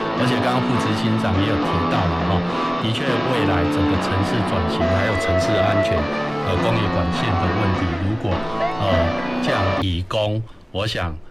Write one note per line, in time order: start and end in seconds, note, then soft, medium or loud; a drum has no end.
0.00 0.16 A1 loud
0.00 0.16 A2 loud
0.00 0.17 A3 loud
0.17 0.72 B0 loud
0.17 0.74 B1 loud
0.17 0.75 B2 loud
0.17 kick loud
0.17 crash medium
0.47 crash medium
0.75 1.30 A1 loud
0.75 1.32 A2 loud
0.75 1.33 A3 loud
0.75 snare loud
0.75 crash medium
1.04 crash medium
1.33 1.60 D1 medium
1.33 1.61 D2 loud
1.33 1.62 D3 loud
1.33 kick loud
1.33 crash medium
1.62 2.16 E1 loud
1.62 2.19 E2 medium
1.62 2.20 E3 loud
1.62 kick loud
1.62 crash medium
1.91 snare loud
1.91 crash loud
2.20 2.47 F1 loud
2.20 2.48 F2 medium
2.20 2.49 F3 loud
2.20 kick loud
2.20 crash medium
2.49 2.76 E1 medium
2.49 2.77 E2 loud
2.49 2.78 E3 loud
2.49 kick loud
2.49 crash medium
2.77 3.05 B0 medium
2.77 3.02 B1 medium
2.77 crash medium
2.94 snare soft
3.06 3.34 B0 loud
3.06 3.35 B1 medium
3.06 3.36 B2 loud
3.06 snare loud
3.06 crash medium
3.35 3.91 D1 loud
3.35 3.92 D2 medium
3.35 3.93 D3 loud
3.35 kick loud
3.35 crash medium
3.64 crash medium
3.93 4.49 B0 medium
3.93 4.51 B1 loud
3.93 4.51 B2 medium
3.93 kick loud
3.93 crash medium
4.25 snare medium
4.38 high tom medium
4.52 4.79 A1 loud
4.52 4.80 A2 medium
4.52 4.81 A3 loud
4.52 mid tom medium
4.68 floor tom loud
4.81 5.09 B0 medium
4.81 5.09 B1 loud
4.81 5.10 B2 loud
4.81 5.94 E5 loud
4.81 kick loud
4.81 crash loud
5.10 5.65 F#1 loud
5.10 5.67 F#2 medium
5.10 5.68 F#3 loud
5.10 kick loud
5.40 snare loud
5.40 open hi-hat medium
5.67 5.96 A1 loud
5.67 5.97 A2 loud
5.67 5.97 A3 medium
5.67 kick loud
5.97 6.52 D1 medium
5.97 6.55 D2 medium
5.97 6.56 D3 loud
5.97 6.12 D5 medium
5.97 kick loud
5.97 open hi-hat medium
6.14 6.27 D5 medium
6.27 6.43 A4 medium
6.43 6.85 B4 medium
6.56 7.11 F1 loud
6.56 7.13 F2 medium
6.56 7.14 F3 loud
6.56 snare loud
6.56 open hi-hat medium
6.86 7.99 F#4 loud
7.14 7.42 E1 medium
7.14 7.42 E2 loud
7.14 7.43 E3 loud
7.14 kick loud
7.14 open hi-hat medium
7.44 7.71 B0 loud
7.44 7.72 B1 medium
7.44 7.72 B2 loud
7.44 kick loud
7.73 snare loud
7.73 open hi-hat medium
8.31 8.85 A1 medium
8.31 8.89 A2 medium
8.31 8.89 A3 loud
8.31 kick loud
8.31 open hi-hat medium
8.61 8.88 F#5 loud
8.88 9.44 B0 medium
8.88 9.47 B1 loud
8.88 9.47 B2 loud
8.88 9.03 E5 medium
8.88 snare loud
8.88 open hi-hat medium
9.05 9.19 D5 medium
9.19 9.47 B4 medium
9.47 9.75 B0 medium
9.47 9.76 B1 medium
9.47 9.76 B2 loud
9.47 9.76 D5 loud
9.47 kick loud
9.47 crash loud
9.65 snare soft
9.77 9.82 F#1 loud
9.77 9.82 F#2 medium
9.77 9.82 F#3 loud
9.77 kick medium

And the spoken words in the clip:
而且刚刚副执行长也有提到了哈，的确未来整个城市转型还有城市安全和工业管线的问题，如果呃降乙工，我想。